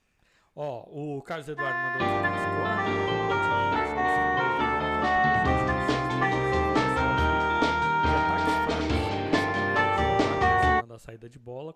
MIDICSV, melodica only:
0, 0, Header, 1, 2, 480
1, 0, Start_track
1, 0, Key_signature, -2, "minor"
1, 0, Tempo, 431344
1, 310, Time_signature, 4, 2, 24, 8
1, 12038, End_track
2, 0, Start_track
2, 0, Title_t, "Melodica"
2, 0, Program_c, 0, 22
2, 1755, Note_on_c, 0, 65, 73
2, 2199, Note_off_c, 0, 65, 0
2, 2230, Note_on_c, 0, 67, 77
2, 2454, Note_off_c, 0, 67, 0
2, 2480, Note_on_c, 0, 65, 79
2, 3082, Note_on_c, 0, 67, 80
2, 3093, Note_off_c, 0, 65, 0
2, 3679, Note_on_c, 0, 70, 90
2, 3694, Note_off_c, 0, 67, 0
2, 4169, Note_off_c, 0, 70, 0
2, 4173, Note_on_c, 0, 69, 80
2, 4276, Note_off_c, 0, 69, 0
2, 4411, Note_on_c, 0, 66, 78
2, 4882, Note_on_c, 0, 70, 88
2, 4895, Note_off_c, 0, 66, 0
2, 5112, Note_on_c, 0, 69, 90
2, 5123, Note_off_c, 0, 70, 0
2, 5334, Note_off_c, 0, 69, 0
2, 5352, Note_on_c, 0, 69, 77
2, 5596, Note_on_c, 0, 66, 81
2, 5598, Note_off_c, 0, 69, 0
2, 6040, Note_off_c, 0, 66, 0
2, 6075, Note_on_c, 0, 67, 84
2, 6317, Note_on_c, 0, 65, 79
2, 6320, Note_off_c, 0, 67, 0
2, 6911, Note_on_c, 0, 67, 84
2, 6932, Note_off_c, 0, 65, 0
2, 7512, Note_on_c, 0, 69, 84
2, 7529, Note_off_c, 0, 67, 0
2, 7749, Note_on_c, 0, 70, 87
2, 7758, Note_off_c, 0, 69, 0
2, 9624, Note_off_c, 0, 70, 0
2, 10385, Note_on_c, 0, 65, 82
2, 10856, Note_on_c, 0, 69, 103
2, 10881, Note_off_c, 0, 65, 0
2, 11084, Note_off_c, 0, 69, 0
2, 11100, Note_on_c, 0, 67, 86
2, 11585, Note_on_c, 0, 66, 84
2, 11598, Note_off_c, 0, 67, 0
2, 12038, Note_off_c, 0, 66, 0
2, 12038, End_track
0, 0, End_of_file